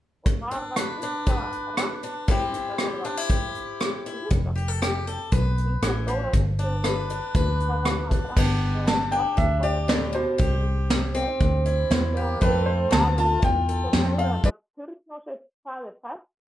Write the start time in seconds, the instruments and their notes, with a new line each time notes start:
0.26 steel-string acoustic guitar G2, kick, closed hi-hat
0.51 steel-string acoustic guitar D4, closed hi-hat
0.76 steel-string acoustic guitar G3 B4, cross-stick, closed hi-hat
1.01 steel-string acoustic guitar D4, closed hi-hat
1.26 steel-string acoustic guitar D3 B4, kick, closed hi-hat
1.52 closed hi-hat
1.77 steel-string acoustic guitar G3, cross-stick, closed hi-hat
2.03 steel-string acoustic guitar D4, closed hi-hat
2.28 steel-string acoustic guitar C3 G3 C4 E4 G4, kick, closed hi-hat
2.54 steel-string acoustic guitar E4, closed hi-hat
2.78 steel-string acoustic guitar G3 G4, cross-stick, closed hi-hat
3.04 steel-string acoustic guitar D4, closed hi-hat
3.17 steel-string acoustic guitar E4
3.29 steel-string acoustic guitar G2 G4, kick, closed hi-hat
3.55 closed hi-hat
3.80 steel-string acoustic guitar G3, cross-stick, closed hi-hat
4.06 steel-string acoustic guitar E4, closed hi-hat
4.31 fingered electric bass F1, steel-string acoustic guitar F3, kick, closed hi-hat
4.55 steel-string acoustic guitar G4, closed hi-hat
4.68 steel-string acoustic guitar A4
4.82 steel-string acoustic guitar C4 G4, cross-stick, closed hi-hat
5.07 steel-string acoustic guitar A4, closed hi-hat
5.32 fingered electric bass B1, steel-string acoustic guitar C3 B4, kick, closed hi-hat
5.58 closed hi-hat
5.82 fingered electric bass A1, steel-string acoustic guitar E3, cross-stick, closed hi-hat
6.08 steel-string acoustic guitar F3, closed hi-hat
6.33 fingered electric bass G1, steel-string acoustic guitar G2, kick, closed hi-hat
6.59 steel-string acoustic guitar D4, closed hi-hat
6.84 steel-string acoustic guitar G3 B4, cross-stick, closed hi-hat
7.09 steel-string acoustic guitar D4, closed hi-hat
7.34 fingered electric bass D2, steel-string acoustic guitar D3 B4, kick, closed hi-hat
7.60 closed hi-hat
7.85 steel-string acoustic guitar G3, cross-stick, closed hi-hat
8.11 steel-string acoustic guitar D4, kick, closed hi-hat
8.37 fingered electric bass G1, steel-string acoustic guitar G2 B3 D4 G4, kick, crash
8.87 steel-string acoustic guitar B3, upright piano A5, snare, closed hi-hat
9.12 steel-string acoustic guitar D4, upright piano G5, closed hi-hat
9.37 fingered electric bass D2, steel-string acoustic guitar G2, upright piano E5, kick, closed hi-hat
9.63 steel-string acoustic guitar G4, upright piano D5, closed hi-hat
9.88 steel-string acoustic guitar A2, upright piano D5, snare, closed hi-hat
10.13 steel-string acoustic guitar B2, upright piano C5
10.38 fingered electric bass C2, steel-string acoustic guitar C3 G4, kick, closed hi-hat
10.90 steel-string acoustic guitar G3, snare, closed hi-hat
11.15 steel-string acoustic guitar C4, closed hi-hat
11.40 fingered electric bass D2, steel-string acoustic guitar G2, kick, closed hi-hat
11.66 steel-string acoustic guitar E4, closed hi-hat
11.91 fingered electric bass E2, steel-string acoustic guitar G3, snare, closed hi-hat
12.17 steel-string acoustic guitar G4
12.41 fingered electric bass F2, steel-string acoustic guitar F3 C4 F4 A4, upright piano B4, kick, closed hi-hat
12.66 upright piano C5
12.91 fingered electric bass D2, steel-string acoustic guitar C4, upright piano A5, snare, closed hi-hat
13.18 steel-string acoustic guitar F4, upright piano A5, closed hi-hat
13.42 fingered electric bass E2, steel-string acoustic guitar C3, upright piano G5, kick, closed hi-hat
13.69 steel-string acoustic guitar A4, closed hi-hat
13.93 fingered electric bass F2, steel-string acoustic guitar C4, snare, closed hi-hat
14.18 steel-string acoustic guitar A4, upright piano F5
14.44 fingered electric bass G2, steel-string acoustic guitar G2 B4, upright piano D5, kick, closed hi-hat